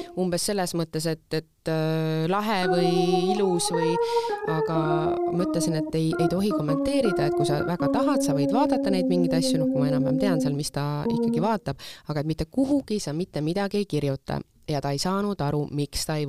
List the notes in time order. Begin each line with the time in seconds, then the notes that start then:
2.63 F#4
3.37 G#4
3.74 A#4
4.29 G#4
4.48 A4
4.75 E4
4.85 F4
5.40 D#4
6.13 F4
6.51 D#4
6.69 C#4
7.05 F4
7.60 F4
7.80 C#4
8.89 C4
11.05 A#3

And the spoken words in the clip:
umbes selles mõttes, et, et äh, lahe või ilus või aga ma ütlesin, et ei, ei tohi kommenteerida, et kui sa väga tahad, sa võid vaadata neid mingeid asju, noh, kui ma enam-vähem tean seal, mis ta ikkagi vaatab, aga et mitte kuhugi sa mitte midagi ei kirjuta ja ta ei saanud aru, miks ta ei